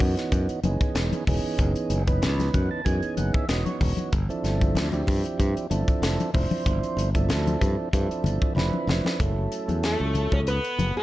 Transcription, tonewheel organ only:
0.00 0.60 E3 medium
0.00 0.60 B3 medium
0.00 0.60 C#4 medium
0.00 0.60 D#4 medium
0.00 0.60 F#4 medium
0.64 1.24 E3 medium
0.64 1.24 B3 medium
0.64 1.24 C#4 medium
0.64 1.24 D#4 medium
0.64 1.24 G#4 medium
1.28 2.03 E3 medium
1.28 2.03 B3 medium
1.28 2.03 C#4 medium
1.28 2.03 D#4 medium
1.28 2.03 G#4 medium
2.07 2.81 E3 medium
2.07 2.82 B3 medium
2.07 2.82 C#4 medium
2.07 2.82 D#4 medium
2.07 2.82 B4 medium
2.54 2.70 F#5 medium
2.71 2.85 A5 medium
2.85 3.46 E3 medium
2.85 3.45 B3 medium
2.85 3.46 C#4 medium
2.85 3.46 D#4 medium
2.85 3.46 G#4 medium
2.85 3.15 G#5 medium
3.17 3.33 F#5 medium
3.34 3.48 E5 medium
3.49 4.12 E3 medium
3.49 4.12 B3 medium
3.49 4.12 C#4 medium
3.49 4.13 D#4 medium
3.49 4.13 F#4 medium
3.49 3.65 D#5 medium
3.66 4.09 C#5 medium
4.29 4.89 F3 medium
4.29 4.89 C4 medium
4.29 4.89 D4 medium
4.29 4.89 E4 medium
4.29 4.89 A4 medium
4.93 5.67 F3 medium
4.93 5.67 C4 medium
4.93 5.67 D4 medium
4.93 5.67 E4 medium
4.93 5.67 G4 medium
5.70 6.31 F3 medium
5.70 6.31 C4 medium
5.70 6.31 D4 medium
5.70 6.31 E4 medium
5.70 6.31 A4 medium
6.34 7.10 F3 medium
6.34 7.10 C4 medium
6.34 7.10 D4 medium
6.34 7.10 E4 medium
6.34 7.10 C5 loud
7.15 7.89 F3 medium
7.15 7.89 C4 medium
7.15 7.89 D4 medium
7.15 7.89 E4 medium
7.15 7.89 A4 medium
7.93 8.53 F3 medium
7.93 8.53 C4 medium
7.93 8.53 D4 medium
7.93 8.53 E4 medium
7.93 8.53 A4 medium
8.56 9.20 F3 medium
8.56 9.20 C4 medium
8.56 9.20 D4 medium
8.56 9.19 E4 medium
8.56 9.20 B4 medium
9.20 10.40 F#3 medium
9.20 10.40 A3 medium
9.20 10.40 C#4 medium
9.20 10.40 E4 medium
9.20 10.40 A4 medium

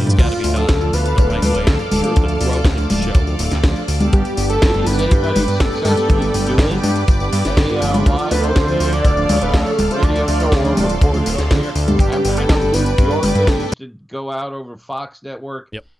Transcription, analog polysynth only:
0.00 0.41 F3 medium
0.00 0.41 A3 medium
0.00 0.41 D4 medium
0.00 0.41 F4 medium
0.44 0.62 F3 loud
0.44 0.62 A3 medium
0.44 0.62 D4 medium
0.44 0.62 F4 loud
0.81 1.10 F3 medium
0.81 1.10 A3 medium
0.81 1.10 D4 medium
0.81 1.10 F4 loud
1.30 1.48 F3 medium
1.30 1.48 A3 medium
1.30 1.48 D4 medium
1.30 1.48 F4 medium
1.67 1.85 F3 medium
1.67 1.85 A3 medium
1.67 1.85 D4 medium
1.67 1.85 F4 medium
2.04 2.38 F3 loud
2.04 2.38 A3 medium
2.04 2.38 D4 medium
2.04 2.38 F4 loud
2.41 2.59 F3 loud
2.41 2.59 A3 medium
2.41 2.59 D4 medium
2.41 2.59 F4 loud
2.77 3.06 F3 medium
2.77 3.06 A3 medium
2.77 3.06 D4 medium
2.77 3.06 F4 loud
3.27 3.45 F3 medium
3.27 3.45 A3 medium
3.27 3.45 D4 medium
3.27 3.45 F4 medium
3.64 3.82 F3 medium
3.64 3.82 A3 medium
3.64 3.82 D4 medium
3.64 3.82 F4 medium
4.00 4.34 G2 loud
4.00 4.34 G3 medium
4.00 4.34 B3 medium
4.00 4.34 D4 medium
4.00 4.34 G4 loud
4.37 4.55 G2 loud
4.37 4.55 G3 medium
4.37 4.55 B3 medium
4.37 4.55 D4 medium
4.37 4.55 G4 loud
4.74 5.03 G2 medium
4.74 5.03 G3 medium
4.74 5.03 B3 medium
4.74 5.03 D4 medium
4.74 5.03 G4 medium
5.23 5.42 G2 medium
5.23 5.42 G3 medium
5.23 5.42 B3 medium
5.23 5.42 D4 medium
5.23 5.42 G4 medium
5.60 5.78 G2 medium
5.60 5.78 G3 medium
5.60 5.78 B3 medium
5.60 5.78 D4 medium
5.60 5.78 G4 medium
5.97 6.31 G2 loud
5.97 6.31 G3 medium
5.97 6.31 B3 medium
5.97 6.31 D4 medium
5.97 6.31 G4 loud
6.34 6.52 G2 loud
6.34 6.52 G3 medium
6.34 6.52 B3 medium
6.34 6.52 D4 medium
6.34 6.52 G4 loud
6.71 7.00 G2 medium
6.71 7.00 G3 medium
6.71 7.00 B3 medium
6.71 7.00 D4 medium
6.71 7.00 G4 loud
7.20 7.38 G2 medium
7.20 7.38 G3 medium
7.20 7.38 B3 medium
7.20 7.38 D4 medium
7.20 7.38 G4 medium
7.69 7.80 G2 loud
7.69 7.80 G3 medium
7.69 7.80 B3 medium
7.69 7.80 D4 medium
7.69 7.80 F4 loud
7.82 8.28 F3 medium
7.82 8.28 A3 medium
7.82 8.28 D4 medium
7.82 8.28 F4 medium
8.31 8.49 F3 loud
8.31 8.49 A3 medium
8.31 8.49 D4 medium
8.31 8.49 F4 loud
8.68 8.97 F3 medium
8.68 8.97 A3 medium
8.68 8.97 D4 medium
8.68 8.97 F4 medium
9.17 9.35 F3 medium
9.17 9.35 A3 medium
9.17 9.35 D4 medium
9.17 9.35 F4 medium
9.54 9.72 F3 medium
9.54 9.72 A3 medium
9.54 9.72 D4 medium
9.54 9.72 F4 medium
9.91 10.25 F3 loud
9.91 10.25 A3 medium
9.91 10.25 D4 medium
9.91 10.25 F4 loud
10.28 10.46 F3 loud
10.28 10.46 A3 medium
10.28 10.46 D4 medium
10.28 10.46 F4 loud
10.64 10.93 F3 medium
10.64 10.93 A3 medium
10.64 10.93 D4 medium
10.64 10.93 F4 loud
11.14 11.32 F3 medium
11.14 11.32 A3 medium
11.14 11.32 D4 medium
11.14 11.32 F4 medium
11.51 11.69 F3 medium
11.51 11.69 A3 medium
11.51 11.69 D4 medium
11.51 11.69 F4 medium
11.88 12.21 G2 loud
11.88 12.21 G3 medium
11.88 12.21 B3 medium
11.88 12.21 D4 medium
11.88 12.21 G4 loud
12.24 12.42 G2 medium
12.24 12.42 G3 medium
12.24 12.42 B3 medium
12.24 12.42 D4 medium
12.24 12.42 G4 loud
12.61 12.90 G2 medium
12.61 12.90 G3 medium
12.61 12.90 B3 medium
12.61 12.90 D4 medium
12.61 12.90 G4 loud
13.10 13.29 G2 medium
13.10 13.29 G3 medium
13.10 13.29 B3 medium
13.10 13.28 D4 medium
13.10 13.29 G4 medium
13.47 13.65 G2 medium
13.47 13.65 G3 medium
13.47 13.65 B3 medium
13.47 13.65 D4 medium
13.47 13.65 G4 medium

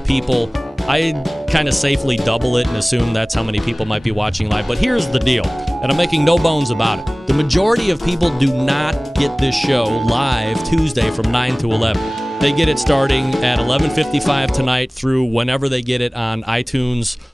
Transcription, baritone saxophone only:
0.09 0.33 B2 medium
0.32 0.50 A2 medium
0.55 0.73 C#2 medium
0.78 0.96 D2 loud
1.13 1.22 D2 medium
1.25 1.43 D2 medium
1.48 1.73 E2 medium
1.71 1.89 D2 medium
1.95 2.13 C#2 medium
2.18 2.36 D2 medium
2.41 2.59 D#2 medium
2.65 2.81 E2 loud
3.00 3.16 E2 medium
3.35 3.51 E2 medium
3.58 3.74 E2 loud
4.51 4.69 D2 loud
4.86 4.95 D2 medium
4.98 5.23 D2 medium
5.21 5.39 E2 medium
5.44 5.62 D2 loud
5.68 5.86 C#2 medium
5.91 6.09 D2 medium
6.14 6.32 F2 medium
6.38 6.55 F#2 loud
6.72 6.81 F#2 loud
6.85 7.02 C#3 medium
7.07 7.25 F#3 medium
7.30 7.48 E3 loud
7.53 7.71 D3 medium
7.77 7.95 E3 medium
8.00 8.18 A#2 medium
8.23 8.41 B2 loud
8.58 8.67 B2 medium
8.69 8.87 B2 medium
8.93 9.11 C#3 medium
9.16 9.34 B2 loud
9.39 9.57 A2 medium
9.63 9.87 B2 medium
9.85 10.03 D#2 loud
10.09 10.27 E2 loud
10.44 10.53 E2 medium
10.56 10.73 E2 medium
11.01 11.19 E2 loud
11.24 11.42 D2 medium
11.48 11.57 E2 loud
11.72 11.80 D2 loud
11.83 11.92 C#2 medium
11.94 12.12 A2 loud
12.29 12.38 A2 medium
12.40 12.58 A2 loud
12.64 12.88 B2 medium
12.87 13.04 A2 loud
13.10 13.28 G#2 loud
13.33 13.51 A2 loud
13.56 13.74 G#2 loud
13.79 13.97 A2 loud
14.14 14.23 A2 loud
14.26 14.44 A2 loud
14.49 14.65 B2 medium

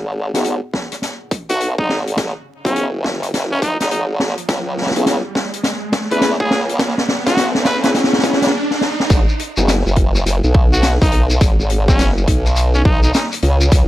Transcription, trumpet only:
1.49 1.70 F#4 medium
1.78 1.99 D#4 medium
2.65 2.86 C#4 medium
3.51 3.60 C#4 medium
3.62 3.77 D#4 medium
3.80 3.87 D#4 medium
3.91 4.03 D#4 medium
6.11 6.32 B4 loud
6.40 6.61 G#4 medium
7.27 7.47 F#4 medium
7.66 7.78 B4 medium
7.84 7.91 B4 medium
10.73 10.93 F#4 medium
11.02 11.22 D#4 loud
11.88 12.09 C#4 medium
12.75 12.83 C#4 medium
12.85 13.00 D#4 loud
13.04 13.10 D#4 medium
13.14 13.26 D#4 medium

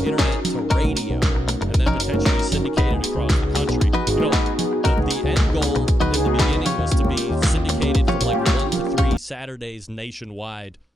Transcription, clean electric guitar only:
0.06 muted clean electric guitar stroke soft
0.19 0.38 C#4 medium
0.19 0.39 D#4 medium
0.19 0.39 G#4 medium
0.58 muted clean electric guitar stroke soft
0.70 0.84 C#4 loud
0.70 0.84 D#4 medium
0.70 0.84 A#4 loud
0.96 muted clean electric guitar stroke soft
1.35 muted clean electric guitar stroke soft
1.48 muted clean electric guitar stroke medium
1.61 muted clean electric guitar stroke medium
1.74 muted clean electric guitar stroke soft
1.86 2.00 C#4 loud
1.86 2.00 D#4 loud
1.86 2.00 A#4 loud
2.13 muted clean electric guitar stroke soft
2.25 2.45 C#4 medium
2.25 2.46 D#4 medium
2.25 2.46 A#4 medium
2.65 muted clean electric guitar stroke soft
2.77 2.91 D#4 loud
2.77 2.91 F#4 medium
2.77 2.91 B4 loud
3.03 muted clean electric guitar stroke soft
3.42 muted clean electric guitar stroke soft
3.55 muted clean electric guitar stroke medium
3.68 muted clean electric guitar stroke medium
3.80 muted clean electric guitar stroke soft
3.93 4.07 D#4 loud
3.93 4.07 F#4 loud
3.93 4.07 B4 loud
4.20 muted clean electric guitar stroke soft
4.32 4.52 D#4 medium
4.32 4.52 F#4 medium
4.32 4.53 B4 medium
4.72 muted clean electric guitar stroke soft
4.84 4.97 D#4 loud
4.84 4.98 F#4 medium
4.84 4.98 A#4 loud
5.10 muted clean electric guitar stroke soft
5.49 muted clean electric guitar stroke soft
5.62 muted clean electric guitar stroke medium
5.75 muted clean electric guitar stroke medium
5.87 muted clean electric guitar stroke soft
6.00 6.14 D#4 loud
6.00 6.14 F#4 loud
6.00 6.14 B4 loud
6.26 muted clean electric guitar stroke soft
6.39 6.59 D#4 medium
6.39 6.59 F#4 medium
6.39 6.60 B4 medium
6.65 7.07 F4 medium
6.65 7.07 G4 medium
6.65 7.08 C#5 medium
7.17 muted clean electric guitar stroke soft
7.56 muted clean electric guitar stroke soft
7.69 muted clean electric guitar stroke medium
7.82 muted clean electric guitar stroke medium
7.95 muted clean electric guitar stroke soft
8.08 8.21 F4 loud
8.08 8.21 G4 loud
8.08 8.21 C#5 loud
8.34 muted clean electric guitar stroke soft
8.46 8.66 F4 medium
8.46 8.66 G4 medium
8.46 8.67 C#5 medium
8.85 muted clean electric guitar stroke soft
8.98 9.11 F4 loud
8.98 9.12 G4 medium
8.98 9.12 C#5 medium

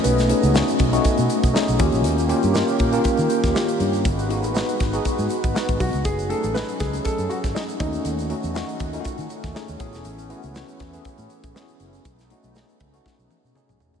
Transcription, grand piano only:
0.04 1.75 B3 medium
5.80 6.03 F#4 medium
6.05 6.31 G#4 loud
6.30 6.56 A4 medium
6.54 6.81 B4 medium
6.80 7.06 G#4 medium
7.05 7.31 A4 medium
7.29 7.35 F#4 medium
7.55 7.60 D#4 medium
7.80 9.26 D#4 medium

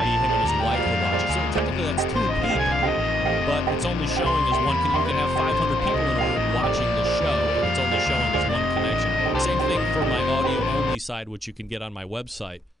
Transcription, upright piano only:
0.29 0.37 F4 medium
0.29 0.37 G#4 medium
0.29 0.37 C5 medium
0.29 0.38 D5 medium
0.70 0.75 C5 soft
0.70 0.76 D5 soft
0.78 0.87 F4 medium
0.78 0.87 G#4 medium
0.78 0.87 C5 medium
0.78 0.87 D5 medium
1.12 1.21 F4 medium
1.12 1.21 G#4 medium
1.12 1.21 C5 medium
1.12 1.21 D5 medium
1.29 1.69 G#5 medium
1.55 1.63 F4 medium
1.55 1.63 G#4 medium
1.55 1.63 C5 medium
1.55 1.64 D5 loud
1.98 2.06 G4 medium
1.98 2.06 A4 medium
1.98 2.06 C5 medium
1.98 2.06 D#5 loud
2.40 2.44 C5 soft
2.40 2.45 F5 soft
2.50 2.57 G4 medium
2.50 2.57 A4 medium
2.50 2.57 C5 medium
2.50 2.57 D#5 medium
2.83 2.90 G4 medium
2.83 2.91 A4 medium
2.83 2.91 C5 medium
2.83 2.91 D#5 medium
3.25 3.33 G4 medium
3.25 3.33 A4 medium
3.25 3.33 C5 medium
3.25 3.33 F5 medium
3.67 3.75 G4 medium
3.67 3.75 A4 medium
3.67 3.75 C5 medium
3.67 3.75 D#5 medium
4.09 4.13 C5 medium
4.09 4.14 D#5 medium
4.17 4.25 G4 medium
4.17 4.25 A4 medium
4.17 4.25 C5 medium
4.17 4.26 F5 medium
4.52 4.60 G4 medium
4.52 4.60 A#4 medium
4.52 4.60 D5 medium
4.52 4.60 E5 medium
4.94 5.02 G4 medium
4.94 5.02 A#4 medium
4.94 5.02 D5 medium
4.94 5.03 E5 medium
5.35 5.44 G4 medium
5.35 5.44 A4 medium
5.35 5.44 C5 medium
5.35 5.44 D#5 medium
5.77 5.82 C5 soft
5.77 5.83 F5 soft
5.86 5.94 G4 medium
5.86 5.94 A4 medium
5.86 5.95 C5 medium
5.86 5.95 D#5 medium
6.20 6.28 G4 medium
6.20 6.29 A4 medium
6.20 6.29 C5 medium
6.20 6.29 D#5 medium
6.64 6.71 G4 medium
6.64 6.71 A4 medium
6.64 6.72 C5 medium
6.64 6.72 D#5 medium
7.05 7.13 F4 medium
7.05 7.13 G#4 medium
7.05 7.13 C5 medium
7.05 7.14 D5 medium
7.47 7.52 C5 medium
7.47 7.53 D5 medium
7.55 7.63 F4 medium
7.55 7.64 G#4 soft
7.55 7.64 C5 medium
7.55 7.64 D5 medium
7.91 7.98 F4 medium
7.91 7.99 G#4 medium
7.91 7.99 C5 medium
7.91 7.99 D5 medium
8.33 8.41 F4 medium
8.33 8.41 G#4 medium
8.33 8.41 C5 medium
8.33 8.41 D5 medium
8.76 8.83 D#4 medium
8.76 8.84 G4 medium
8.76 8.84 A4 medium
8.76 8.84 C5 medium
9.19 9.22 A4 soft
9.19 9.23 C5 soft
9.25 9.33 D#4 medium
9.25 9.33 G4 medium
9.25 9.34 A4 medium
9.25 9.34 C5 medium
9.59 9.67 D#4 medium
9.59 9.68 G4 medium
9.59 9.68 A4 medium
9.59 9.68 C5 medium
10.01 10.09 D#4 medium
10.01 10.10 G4 medium
10.01 10.10 A4 medium
10.01 10.10 D5 medium
10.44 10.52 D#4 medium
10.44 10.52 G4 medium
10.44 10.53 A4 medium
10.44 10.53 C5 medium
10.87 10.91 A4 soft
10.87 10.92 C5 soft

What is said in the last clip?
maybe him and his wife are watching. So technically that's two people, but it's only showing as one con- you could have 500 people in a room watching the show and it's only showing as one connection. Same thing for my audio only side which you can get on my website.